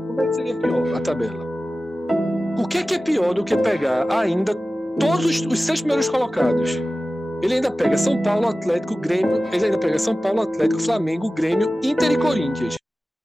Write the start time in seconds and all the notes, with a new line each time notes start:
Already playing: E3 A3 A4
0.18 A4
0.63 E2 B4
2.09 E3 G3 F#4 E5
3.52 A2 C5
4.96 E3 A3 E4
5.91 A4
6.40 E2 B4
7.84 E3 G3 F#4 E5
9.23 A2 C5
10.63 E3 A3 E4
11.52 A4
11.98 E2 B4